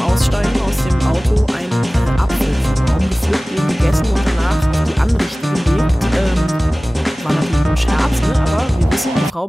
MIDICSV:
0, 0, Header, 1, 5, 480
1, 0, Start_track
1, 0, Tempo, 465116
1, 1046, Time_signature, 4, 2, 24, 8
1, 9598, End_track
2, 0, Start_track
2, 0, Title_t, "Transistor combo organ"
2, 0, Program_c, 0, 18
2, 85, Note_on_c, 0, 46, 85
2, 189, Note_off_c, 0, 46, 0
2, 209, Note_on_c, 0, 48, 99
2, 306, Note_off_c, 0, 48, 0
2, 451, Note_on_c, 0, 53, 101
2, 509, Note_off_c, 0, 53, 0
2, 807, Note_on_c, 0, 48, 72
2, 910, Note_off_c, 0, 48, 0
2, 927, Note_on_c, 0, 48, 76
2, 1030, Note_off_c, 0, 48, 0
2, 1042, Note_on_c, 0, 48, 81
2, 1147, Note_off_c, 0, 48, 0
2, 1764, Note_on_c, 0, 46, 98
2, 1883, Note_off_c, 0, 46, 0
2, 2004, Note_on_c, 0, 46, 80
2, 2108, Note_off_c, 0, 46, 0
2, 2129, Note_on_c, 0, 48, 100
2, 2226, Note_off_c, 0, 48, 0
2, 2369, Note_on_c, 0, 53, 96
2, 2428, Note_off_c, 0, 53, 0
2, 2728, Note_on_c, 0, 48, 71
2, 2830, Note_off_c, 0, 48, 0
2, 2854, Note_on_c, 0, 48, 73
2, 2957, Note_off_c, 0, 48, 0
2, 2970, Note_on_c, 0, 51, 81
2, 3071, Note_off_c, 0, 51, 0
2, 3686, Note_on_c, 0, 50, 99
2, 3804, Note_off_c, 0, 50, 0
2, 3923, Note_on_c, 0, 50, 85
2, 4028, Note_off_c, 0, 50, 0
2, 4052, Note_on_c, 0, 51, 103
2, 4148, Note_off_c, 0, 51, 0
2, 4289, Note_on_c, 0, 55, 99
2, 4348, Note_off_c, 0, 55, 0
2, 4646, Note_on_c, 0, 51, 74
2, 4749, Note_off_c, 0, 51, 0
2, 4769, Note_on_c, 0, 51, 75
2, 4874, Note_off_c, 0, 51, 0
2, 4890, Note_on_c, 0, 51, 79
2, 4991, Note_off_c, 0, 51, 0
2, 5605, Note_on_c, 0, 50, 97
2, 5724, Note_off_c, 0, 50, 0
2, 5849, Note_on_c, 0, 50, 83
2, 5951, Note_off_c, 0, 50, 0
2, 5969, Note_on_c, 0, 51, 101
2, 6066, Note_off_c, 0, 51, 0
2, 6211, Note_on_c, 0, 55, 98
2, 6269, Note_off_c, 0, 55, 0
2, 6569, Note_on_c, 0, 51, 73
2, 6671, Note_off_c, 0, 51, 0
2, 6689, Note_on_c, 0, 51, 76
2, 6793, Note_off_c, 0, 51, 0
2, 6806, Note_on_c, 0, 51, 84
2, 6909, Note_off_c, 0, 51, 0
2, 7528, Note_on_c, 0, 50, 103
2, 7645, Note_off_c, 0, 50, 0
2, 7770, Note_on_c, 0, 50, 81
2, 7871, Note_off_c, 0, 50, 0
2, 7896, Note_on_c, 0, 51, 102
2, 7990, Note_off_c, 0, 51, 0
2, 8132, Note_on_c, 0, 55, 101
2, 8189, Note_off_c, 0, 55, 0
2, 8488, Note_on_c, 0, 51, 71
2, 8590, Note_off_c, 0, 51, 0
2, 8614, Note_on_c, 0, 51, 77
2, 8715, Note_off_c, 0, 51, 0
2, 8727, Note_on_c, 0, 51, 80
2, 8830, Note_off_c, 0, 51, 0
2, 9446, Note_on_c, 0, 50, 99
2, 9564, Note_off_c, 0, 50, 0
2, 9598, End_track
3, 0, Start_track
3, 0, Title_t, "Detuned saw bass"
3, 0, Program_c, 1, 39
3, 86, Note_on_c, 1, 31, 44
3, 185, Note_off_c, 1, 31, 0
3, 214, Note_on_c, 1, 31, 96
3, 865, Note_off_c, 1, 31, 0
3, 1046, Note_on_c, 1, 36, 94
3, 1208, Note_off_c, 1, 36, 0
3, 1287, Note_on_c, 1, 34, 81
3, 1369, Note_off_c, 1, 34, 0
3, 1406, Note_on_c, 1, 36, 83
3, 1485, Note_off_c, 1, 36, 0
3, 2129, Note_on_c, 1, 31, 102
3, 2603, Note_off_c, 1, 31, 0
3, 2609, Note_on_c, 1, 36, 97
3, 2726, Note_on_c, 1, 31, 98
3, 2742, Note_off_c, 1, 36, 0
3, 2849, Note_on_c, 1, 36, 90
3, 2865, Note_off_c, 1, 31, 0
3, 2927, Note_off_c, 1, 36, 0
3, 2971, Note_on_c, 1, 39, 96
3, 3130, Note_off_c, 1, 39, 0
3, 3207, Note_on_c, 1, 34, 85
3, 3289, Note_off_c, 1, 34, 0
3, 3332, Note_on_c, 1, 39, 82
3, 3408, Note_off_c, 1, 39, 0
3, 3920, Note_on_c, 1, 34, 45
3, 4023, Note_off_c, 1, 34, 0
3, 4051, Note_on_c, 1, 34, 99
3, 4704, Note_off_c, 1, 34, 0
3, 4888, Note_on_c, 1, 39, 98
3, 5049, Note_off_c, 1, 39, 0
3, 5129, Note_on_c, 1, 34, 85
3, 5210, Note_off_c, 1, 34, 0
3, 5254, Note_on_c, 1, 39, 82
3, 5329, Note_off_c, 1, 39, 0
3, 5968, Note_on_c, 1, 34, 100
3, 6622, Note_off_c, 1, 34, 0
3, 6810, Note_on_c, 1, 39, 99
3, 6970, Note_off_c, 1, 39, 0
3, 7048, Note_on_c, 1, 34, 86
3, 7129, Note_off_c, 1, 34, 0
3, 7173, Note_on_c, 1, 39, 83
3, 7249, Note_off_c, 1, 39, 0
3, 7770, Note_on_c, 1, 34, 45
3, 7868, Note_off_c, 1, 34, 0
3, 7896, Note_on_c, 1, 34, 100
3, 8547, Note_off_c, 1, 34, 0
3, 8729, Note_on_c, 1, 39, 99
3, 8889, Note_off_c, 1, 39, 0
3, 8968, Note_on_c, 1, 34, 84
3, 9050, Note_off_c, 1, 34, 0
3, 9093, Note_on_c, 1, 39, 84
3, 9169, Note_off_c, 1, 39, 0
3, 9598, End_track
4, 0, Start_track
4, 0, Title_t, "Noise sweep"
4, 0, Program_c, 2, 103
4, 8728, Note_on_c, 2, 60, 78
4, 9598, Note_off_c, 2, 60, 0
4, 9598, End_track
5, 0, Start_track
5, 0, Title_t, "Drums"
5, 85, Note_on_c, 9, 36, 110
5, 88, Note_on_c, 9, 82, 53
5, 90, Note_on_c, 9, 42, 87
5, 188, Note_off_c, 9, 36, 0
5, 192, Note_off_c, 9, 82, 0
5, 193, Note_off_c, 9, 42, 0
5, 212, Note_on_c, 9, 82, 32
5, 214, Note_on_c, 9, 36, 99
5, 315, Note_off_c, 9, 82, 0
5, 317, Note_off_c, 9, 36, 0
5, 331, Note_on_c, 9, 42, 71
5, 434, Note_off_c, 9, 42, 0
5, 451, Note_on_c, 9, 82, 66
5, 458, Note_on_c, 9, 38, 53
5, 554, Note_off_c, 9, 82, 0
5, 561, Note_off_c, 9, 38, 0
5, 563, Note_on_c, 9, 42, 77
5, 569, Note_on_c, 9, 82, 52
5, 570, Note_on_c, 9, 38, 119
5, 667, Note_off_c, 9, 42, 0
5, 672, Note_off_c, 9, 82, 0
5, 673, Note_off_c, 9, 38, 0
5, 687, Note_on_c, 9, 38, 57
5, 693, Note_on_c, 9, 82, 31
5, 790, Note_off_c, 9, 38, 0
5, 797, Note_off_c, 9, 82, 0
5, 803, Note_on_c, 9, 42, 66
5, 906, Note_off_c, 9, 42, 0
5, 928, Note_on_c, 9, 36, 88
5, 932, Note_on_c, 9, 82, 64
5, 1031, Note_off_c, 9, 36, 0
5, 1035, Note_off_c, 9, 82, 0
5, 1035, Note_on_c, 9, 42, 78
5, 1049, Note_on_c, 9, 82, 50
5, 1139, Note_off_c, 9, 42, 0
5, 1152, Note_off_c, 9, 82, 0
5, 1173, Note_on_c, 9, 38, 35
5, 1173, Note_on_c, 9, 82, 31
5, 1276, Note_off_c, 9, 38, 0
5, 1277, Note_off_c, 9, 82, 0
5, 1285, Note_on_c, 9, 42, 61
5, 1287, Note_on_c, 9, 36, 88
5, 1388, Note_off_c, 9, 42, 0
5, 1390, Note_off_c, 9, 36, 0
5, 1406, Note_on_c, 9, 36, 90
5, 1411, Note_on_c, 9, 82, 63
5, 1509, Note_off_c, 9, 36, 0
5, 1514, Note_off_c, 9, 82, 0
5, 1528, Note_on_c, 9, 42, 94
5, 1531, Note_on_c, 9, 82, 53
5, 1534, Note_on_c, 9, 38, 105
5, 1631, Note_off_c, 9, 42, 0
5, 1634, Note_off_c, 9, 82, 0
5, 1637, Note_off_c, 9, 38, 0
5, 1652, Note_on_c, 9, 82, 31
5, 1655, Note_on_c, 9, 38, 37
5, 1755, Note_off_c, 9, 82, 0
5, 1758, Note_off_c, 9, 38, 0
5, 1768, Note_on_c, 9, 42, 60
5, 1872, Note_off_c, 9, 42, 0
5, 1888, Note_on_c, 9, 64, 78
5, 1891, Note_on_c, 9, 38, 57
5, 1892, Note_on_c, 9, 82, 61
5, 1991, Note_off_c, 9, 64, 0
5, 1994, Note_off_c, 9, 38, 0
5, 1995, Note_off_c, 9, 82, 0
5, 2003, Note_on_c, 9, 42, 93
5, 2007, Note_on_c, 9, 36, 111
5, 2009, Note_on_c, 9, 82, 51
5, 2106, Note_off_c, 9, 42, 0
5, 2110, Note_off_c, 9, 36, 0
5, 2112, Note_off_c, 9, 82, 0
5, 2130, Note_on_c, 9, 82, 31
5, 2233, Note_off_c, 9, 82, 0
5, 2246, Note_on_c, 9, 36, 88
5, 2251, Note_on_c, 9, 42, 63
5, 2350, Note_off_c, 9, 36, 0
5, 2354, Note_off_c, 9, 42, 0
5, 2368, Note_on_c, 9, 63, 99
5, 2370, Note_on_c, 9, 82, 62
5, 2372, Note_on_c, 9, 38, 48
5, 2471, Note_off_c, 9, 63, 0
5, 2473, Note_off_c, 9, 82, 0
5, 2476, Note_off_c, 9, 38, 0
5, 2485, Note_on_c, 9, 82, 50
5, 2486, Note_on_c, 9, 38, 114
5, 2493, Note_on_c, 9, 42, 89
5, 2588, Note_off_c, 9, 82, 0
5, 2589, Note_off_c, 9, 38, 0
5, 2596, Note_off_c, 9, 42, 0
5, 2610, Note_on_c, 9, 82, 30
5, 2613, Note_on_c, 9, 38, 51
5, 2713, Note_off_c, 9, 82, 0
5, 2716, Note_off_c, 9, 38, 0
5, 2728, Note_on_c, 9, 42, 69
5, 2831, Note_off_c, 9, 42, 0
5, 2848, Note_on_c, 9, 82, 62
5, 2951, Note_off_c, 9, 82, 0
5, 2961, Note_on_c, 9, 63, 82
5, 2963, Note_on_c, 9, 82, 49
5, 2964, Note_on_c, 9, 42, 78
5, 2971, Note_on_c, 9, 36, 112
5, 3064, Note_off_c, 9, 63, 0
5, 3067, Note_off_c, 9, 42, 0
5, 3067, Note_off_c, 9, 82, 0
5, 3074, Note_off_c, 9, 36, 0
5, 3089, Note_on_c, 9, 82, 30
5, 3093, Note_on_c, 9, 38, 33
5, 3192, Note_off_c, 9, 82, 0
5, 3196, Note_off_c, 9, 38, 0
5, 3213, Note_on_c, 9, 42, 67
5, 3316, Note_off_c, 9, 42, 0
5, 3329, Note_on_c, 9, 38, 41
5, 3330, Note_on_c, 9, 82, 59
5, 3433, Note_off_c, 9, 38, 0
5, 3433, Note_off_c, 9, 82, 0
5, 3443, Note_on_c, 9, 42, 91
5, 3447, Note_on_c, 9, 39, 103
5, 3447, Note_on_c, 9, 82, 50
5, 3448, Note_on_c, 9, 38, 109
5, 3546, Note_off_c, 9, 42, 0
5, 3550, Note_off_c, 9, 39, 0
5, 3550, Note_off_c, 9, 82, 0
5, 3551, Note_off_c, 9, 38, 0
5, 3571, Note_on_c, 9, 82, 31
5, 3580, Note_on_c, 9, 38, 37
5, 3674, Note_off_c, 9, 82, 0
5, 3681, Note_on_c, 9, 42, 66
5, 3683, Note_off_c, 9, 38, 0
5, 3686, Note_on_c, 9, 64, 79
5, 3784, Note_off_c, 9, 42, 0
5, 3789, Note_off_c, 9, 64, 0
5, 3810, Note_on_c, 9, 38, 61
5, 3810, Note_on_c, 9, 82, 57
5, 3811, Note_on_c, 9, 64, 70
5, 3913, Note_off_c, 9, 38, 0
5, 3913, Note_off_c, 9, 82, 0
5, 3914, Note_off_c, 9, 64, 0
5, 3920, Note_on_c, 9, 36, 120
5, 3928, Note_on_c, 9, 42, 92
5, 3929, Note_on_c, 9, 82, 50
5, 4023, Note_off_c, 9, 36, 0
5, 4031, Note_off_c, 9, 42, 0
5, 4032, Note_off_c, 9, 82, 0
5, 4050, Note_on_c, 9, 36, 85
5, 4052, Note_on_c, 9, 82, 30
5, 4153, Note_off_c, 9, 36, 0
5, 4156, Note_off_c, 9, 82, 0
5, 4169, Note_on_c, 9, 42, 74
5, 4272, Note_off_c, 9, 42, 0
5, 4287, Note_on_c, 9, 38, 59
5, 4293, Note_on_c, 9, 82, 60
5, 4390, Note_off_c, 9, 38, 0
5, 4397, Note_off_c, 9, 82, 0
5, 4403, Note_on_c, 9, 42, 89
5, 4404, Note_on_c, 9, 38, 103
5, 4409, Note_on_c, 9, 39, 97
5, 4409, Note_on_c, 9, 82, 48
5, 4506, Note_off_c, 9, 42, 0
5, 4508, Note_off_c, 9, 38, 0
5, 4512, Note_off_c, 9, 39, 0
5, 4512, Note_off_c, 9, 82, 0
5, 4531, Note_on_c, 9, 38, 59
5, 4533, Note_on_c, 9, 82, 30
5, 4635, Note_off_c, 9, 38, 0
5, 4636, Note_off_c, 9, 82, 0
5, 4653, Note_on_c, 9, 42, 61
5, 4756, Note_off_c, 9, 42, 0
5, 4770, Note_on_c, 9, 36, 89
5, 4771, Note_on_c, 9, 82, 60
5, 4874, Note_off_c, 9, 36, 0
5, 4874, Note_off_c, 9, 82, 0
5, 4885, Note_on_c, 9, 42, 90
5, 4889, Note_on_c, 9, 82, 47
5, 4988, Note_off_c, 9, 42, 0
5, 4992, Note_off_c, 9, 82, 0
5, 5014, Note_on_c, 9, 82, 29
5, 5019, Note_on_c, 9, 38, 34
5, 5117, Note_off_c, 9, 82, 0
5, 5122, Note_off_c, 9, 38, 0
5, 5125, Note_on_c, 9, 42, 70
5, 5129, Note_on_c, 9, 36, 87
5, 5229, Note_off_c, 9, 42, 0
5, 5232, Note_off_c, 9, 36, 0
5, 5253, Note_on_c, 9, 82, 60
5, 5254, Note_on_c, 9, 36, 101
5, 5356, Note_off_c, 9, 82, 0
5, 5357, Note_off_c, 9, 36, 0
5, 5363, Note_on_c, 9, 42, 79
5, 5366, Note_on_c, 9, 38, 125
5, 5369, Note_on_c, 9, 39, 103
5, 5369, Note_on_c, 9, 82, 50
5, 5466, Note_off_c, 9, 42, 0
5, 5469, Note_off_c, 9, 38, 0
5, 5473, Note_off_c, 9, 39, 0
5, 5473, Note_off_c, 9, 82, 0
5, 5489, Note_on_c, 9, 38, 35
5, 5494, Note_on_c, 9, 82, 30
5, 5592, Note_off_c, 9, 38, 0
5, 5598, Note_off_c, 9, 82, 0
5, 5606, Note_on_c, 9, 42, 60
5, 5709, Note_off_c, 9, 42, 0
5, 5729, Note_on_c, 9, 38, 57
5, 5732, Note_on_c, 9, 82, 57
5, 5735, Note_on_c, 9, 64, 70
5, 5832, Note_off_c, 9, 38, 0
5, 5835, Note_off_c, 9, 82, 0
5, 5838, Note_off_c, 9, 64, 0
5, 5841, Note_on_c, 9, 36, 103
5, 5844, Note_on_c, 9, 42, 92
5, 5848, Note_on_c, 9, 82, 51
5, 5945, Note_off_c, 9, 36, 0
5, 5948, Note_off_c, 9, 42, 0
5, 5951, Note_off_c, 9, 82, 0
5, 5971, Note_on_c, 9, 82, 29
5, 6074, Note_off_c, 9, 82, 0
5, 6082, Note_on_c, 9, 42, 69
5, 6083, Note_on_c, 9, 36, 93
5, 6186, Note_off_c, 9, 36, 0
5, 6186, Note_off_c, 9, 42, 0
5, 6207, Note_on_c, 9, 63, 98
5, 6211, Note_on_c, 9, 82, 60
5, 6217, Note_on_c, 9, 38, 52
5, 6311, Note_off_c, 9, 63, 0
5, 6315, Note_off_c, 9, 82, 0
5, 6320, Note_off_c, 9, 38, 0
5, 6323, Note_on_c, 9, 42, 82
5, 6327, Note_on_c, 9, 39, 96
5, 6327, Note_on_c, 9, 82, 47
5, 6329, Note_on_c, 9, 38, 112
5, 6426, Note_off_c, 9, 42, 0
5, 6430, Note_off_c, 9, 39, 0
5, 6430, Note_off_c, 9, 82, 0
5, 6433, Note_off_c, 9, 38, 0
5, 6452, Note_on_c, 9, 82, 29
5, 6453, Note_on_c, 9, 38, 51
5, 6556, Note_off_c, 9, 38, 0
5, 6556, Note_off_c, 9, 82, 0
5, 6563, Note_on_c, 9, 42, 67
5, 6666, Note_off_c, 9, 42, 0
5, 6694, Note_on_c, 9, 82, 60
5, 6797, Note_off_c, 9, 82, 0
5, 6807, Note_on_c, 9, 42, 88
5, 6808, Note_on_c, 9, 63, 73
5, 6808, Note_on_c, 9, 82, 50
5, 6810, Note_on_c, 9, 36, 110
5, 6910, Note_off_c, 9, 42, 0
5, 6911, Note_off_c, 9, 63, 0
5, 6912, Note_off_c, 9, 82, 0
5, 6913, Note_off_c, 9, 36, 0
5, 6933, Note_on_c, 9, 38, 33
5, 6934, Note_on_c, 9, 82, 31
5, 7036, Note_off_c, 9, 38, 0
5, 7037, Note_off_c, 9, 82, 0
5, 7051, Note_on_c, 9, 42, 61
5, 7155, Note_off_c, 9, 42, 0
5, 7171, Note_on_c, 9, 38, 42
5, 7172, Note_on_c, 9, 82, 61
5, 7274, Note_off_c, 9, 38, 0
5, 7275, Note_off_c, 9, 82, 0
5, 7287, Note_on_c, 9, 39, 102
5, 7287, Note_on_c, 9, 82, 52
5, 7290, Note_on_c, 9, 38, 112
5, 7292, Note_on_c, 9, 42, 81
5, 7390, Note_off_c, 9, 39, 0
5, 7390, Note_off_c, 9, 82, 0
5, 7393, Note_off_c, 9, 38, 0
5, 7395, Note_off_c, 9, 42, 0
5, 7410, Note_on_c, 9, 38, 37
5, 7413, Note_on_c, 9, 82, 32
5, 7513, Note_off_c, 9, 38, 0
5, 7516, Note_off_c, 9, 82, 0
5, 7522, Note_on_c, 9, 64, 83
5, 7529, Note_on_c, 9, 42, 75
5, 7530, Note_on_c, 9, 38, 106
5, 7626, Note_off_c, 9, 64, 0
5, 7632, Note_off_c, 9, 42, 0
5, 7634, Note_off_c, 9, 38, 0
5, 7647, Note_on_c, 9, 64, 69
5, 7653, Note_on_c, 9, 82, 61
5, 7658, Note_on_c, 9, 38, 110
5, 7658, Note_on_c, 9, 42, 71
5, 7750, Note_off_c, 9, 64, 0
5, 7756, Note_off_c, 9, 82, 0
5, 7761, Note_off_c, 9, 38, 0
5, 7761, Note_off_c, 9, 42, 0
5, 7769, Note_on_c, 9, 36, 109
5, 7769, Note_on_c, 9, 82, 52
5, 7777, Note_on_c, 9, 42, 85
5, 7872, Note_off_c, 9, 82, 0
5, 7873, Note_off_c, 9, 36, 0
5, 7880, Note_off_c, 9, 42, 0
5, 7896, Note_on_c, 9, 36, 93
5, 7896, Note_on_c, 9, 82, 30
5, 7999, Note_off_c, 9, 82, 0
5, 8000, Note_off_c, 9, 36, 0
5, 8014, Note_on_c, 9, 42, 64
5, 8117, Note_off_c, 9, 42, 0
5, 8135, Note_on_c, 9, 82, 64
5, 8137, Note_on_c, 9, 38, 59
5, 8238, Note_off_c, 9, 82, 0
5, 8240, Note_off_c, 9, 38, 0
5, 8251, Note_on_c, 9, 38, 104
5, 8252, Note_on_c, 9, 39, 97
5, 8252, Note_on_c, 9, 82, 50
5, 8253, Note_on_c, 9, 42, 93
5, 8354, Note_off_c, 9, 38, 0
5, 8355, Note_off_c, 9, 39, 0
5, 8355, Note_off_c, 9, 82, 0
5, 8357, Note_off_c, 9, 42, 0
5, 8375, Note_on_c, 9, 82, 30
5, 8377, Note_on_c, 9, 38, 65
5, 8478, Note_off_c, 9, 82, 0
5, 8480, Note_off_c, 9, 38, 0
5, 8494, Note_on_c, 9, 42, 69
5, 8597, Note_off_c, 9, 42, 0
5, 8614, Note_on_c, 9, 36, 103
5, 8615, Note_on_c, 9, 82, 64
5, 8717, Note_off_c, 9, 36, 0
5, 8718, Note_off_c, 9, 82, 0
5, 8725, Note_on_c, 9, 63, 81
5, 8731, Note_on_c, 9, 82, 51
5, 8738, Note_on_c, 9, 42, 88
5, 8829, Note_off_c, 9, 63, 0
5, 8834, Note_off_c, 9, 82, 0
5, 8841, Note_off_c, 9, 42, 0
5, 8853, Note_on_c, 9, 38, 36
5, 8854, Note_on_c, 9, 82, 33
5, 8957, Note_off_c, 9, 38, 0
5, 8958, Note_off_c, 9, 82, 0
5, 8967, Note_on_c, 9, 42, 69
5, 8969, Note_on_c, 9, 36, 89
5, 9070, Note_off_c, 9, 42, 0
5, 9072, Note_off_c, 9, 36, 0
5, 9093, Note_on_c, 9, 36, 94
5, 9094, Note_on_c, 9, 82, 64
5, 9196, Note_off_c, 9, 36, 0
5, 9197, Note_off_c, 9, 82, 0
5, 9209, Note_on_c, 9, 39, 104
5, 9209, Note_on_c, 9, 42, 79
5, 9209, Note_on_c, 9, 82, 55
5, 9212, Note_on_c, 9, 38, 118
5, 9312, Note_off_c, 9, 39, 0
5, 9312, Note_off_c, 9, 82, 0
5, 9313, Note_off_c, 9, 42, 0
5, 9315, Note_off_c, 9, 38, 0
5, 9334, Note_on_c, 9, 82, 33
5, 9348, Note_on_c, 9, 38, 39
5, 9437, Note_off_c, 9, 82, 0
5, 9446, Note_on_c, 9, 64, 85
5, 9452, Note_off_c, 9, 38, 0
5, 9458, Note_on_c, 9, 42, 82
5, 9460, Note_on_c, 9, 38, 101
5, 9549, Note_off_c, 9, 64, 0
5, 9561, Note_off_c, 9, 42, 0
5, 9563, Note_off_c, 9, 38, 0
5, 9598, End_track
0, 0, End_of_file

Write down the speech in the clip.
Aussteigen aus dem Auto einen äh, Apfel vom Baum gepflückt, den gegessen und danach auf die Anrichte gelegt. Ähm, war natürlich nur ein Scherz, ne? Aber wir wissen, die Frau